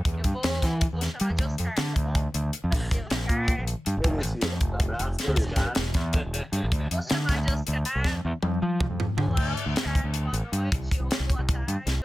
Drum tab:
CC |-------|-------|-------|-------|
HH |xxxxxxx|xxxxxxx|xxxxxxx|xxxxxxx|
SD |--oo-o-|--o----|--o----|--o---o|
T1 |-------|-------|-------|-------|
T2 |-------|-------|-------|-------|
FT |-------|-------|-------|-------|
BD |oo-oo--|o--oo--|oo-oo--|o--oo--|

CC |-------|-------|-------|x------|
HH |xxxxxxx|xxxxxxx|-------|-xxxxxx|
SD |-ooo---|--oo---|o------|--o----|
T1 |-------|-------|--o----|-------|
T2 |-------|-------|----o--|-------|
FT |-------|-------|-----oo|-------|
BD |oo-oo--|o--oo--|o---o--|o--o---|

CC |-------|
HH |xxxxxxx|
SD |--o---o|
T1 |-------|
T2 |-------|
FT |-------|
BD |oo-oo--|